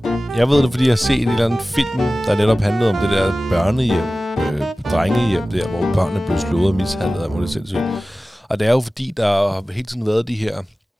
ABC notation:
X:1
M:4/4
L:1/8
Q:1/4=125
K:Gm
V:1 name="Bandoneon"
F G F A G A G B | A2 z ^F =F3 z | A,2 C E D C B, A, | G, A, B, A, G,2 z2 |
G, z6 z |]
V:2 name="Nylon-string guitar"
[D,B,DF] z [D,B,DF] z2 [C,E,G,CG] z2 | [D,A,D^F] z [D,A,DF] z2 [D,G,=B,=F] z2 | [E,G,CG] z [E,G,CG] z2 [D,A,D^F] z2 | [D,G,B,DG] z [D,G,B,DG] z2 [D,A,C^F] z2 |
[G,,D,G,B,DG] z6 z |]
V:3 name="Double bass" clef=bass
B,,, z F,,, z C,, G,,,2 C,, | D,, z A,,, z D,, D,,3 | E,, z E,, z D,, A,,,3 | G,,, z D,,3 G,,, D,, z |
G,,, z6 z |]